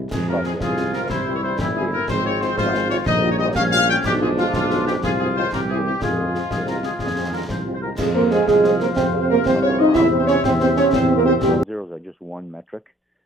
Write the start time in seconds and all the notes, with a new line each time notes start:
0.10 F2 F3 G#3 G#4, concert bass drum, snare, crash
0.28 G#3 C4 F4 A#4
0.44 G#3 C4 F4 G#4, snare
0.60 C2 F4 G#4, concert bass drum, snare
0.77 G#3 C4 F4, snare
0.93 G#3 C4 F4 A#4, snare
1.09 C2 E3 G3 E4 C5, concert bass drum, snare
1.26 G3 C4 E4
1.35 C#5
1.43 G3 C4 E4 C5
1.59 G1 E4 G4, concert bass drum, snare
1.76 G3 C4 E4 G#4
1.91 G3 C4 E4 A#4
2.08 G#1 F3 G#3 C4 C5, concert bass drum, snare
2.24 G#3 C4 F4 C#5
2.41 G#3 C4 F4 C5, snare
2.57 G#1 F4 C5, concert bass drum, snare
2.73 G#3 C4 F4, snare
2.89 G#3 C4 F4 C#5, snare
3.05 A#1 G3 D#4 D#5, concert bass drum, snare
3.22 G3 C#4 F4
3.31 C#5
3.39 G3 C#4 F4 D#5
3.55 A#1 C#4 F5, concert bass drum, snare
3.72 G3 C#4 F4 F5
3.89 G3 C#4 F4 G5
4.02 B1 F3 G#3 D4 G4, concert bass drum, snare, crash
4.21 G#3 D4 F4 G#4
4.37 G#3 D4 F4, snare
4.53 B1 F4, concert bass drum, snare
4.70 G#3 D4 F4, snare
4.87 G#3 D4 F4 G4, snare
5.03 C2 F4 G#4, concert bass drum, snare
5.19 G#3 C4 F4 G#4
5.37 G#3 C4 F4 C5
5.52 C2 E3 G3 G4 A#4, concert bass drum, snare
5.69 G3 C4 E4 G#4
5.85 G3 C4 E4 G4
6.02 F2 F3 G#3 F4 G#4, concert bass drum, snare
6.18 G#3 C4 F4
6.33 G#3 C4 F4, snare
6.50 C2 G#4, concert bass drum, snare
6.67 G#3 C4 F4 A#4, snare
6.83 G#3 C4 F4 G#4, snare
6.99 F2 G#4, concert bass drum, snare
7.17 G#3 C4 F4
7.33 G#3 C4 F4 A#4
7.49 C2 C5, concert bass drum, snare
7.65 G#3 C4 F4
7.74 C5
7.82 G#3 C4 F4 A#4
7.98 F2 G#3 G#4 C5 F5, concert bass drum, snare, crash
8.13 A#3 F4 G#4 A#4 C5
8.31 G#3 F4 G#4 C5, snare
8.46 C2 F3 G#3 G#4, concert bass drum, snare
8.64 F4 G#4 C5, snare
8.79 A#3 F4 G#4 A#4 C5, snare
8.96 F2 C3 C4 C5, concert bass drum, snare
9.14 F4 G#4 C5
9.21 C4 C5
9.29 A#3 F4 G#4 A#4 C5
9.46 C2 C4 C5, concert bass drum, snare
9.62 C#4 F4 G#4 C5 C#5
9.78 D#4 F4 G#4 C5 D#5
9.94 E2 E4 C5 E5, concert bass drum, snare
10.11 G4 C5
10.19 C4 C5
10.27 C#4 G4 C5 C#5, snare
10.43 E2 C4 C5, concert bass drum, snare
10.60 C4 G4 C5, snare
10.76 C#4 G4 C5 C#5, snare
10.92 E2 C4 C5, concert bass drum, snare
11.09 G4 C5
11.17 A#3 A#4
11.25 C4 G4 C5
11.41 E2 G3 G4, concert bass drum, snare
11.59 G4 C5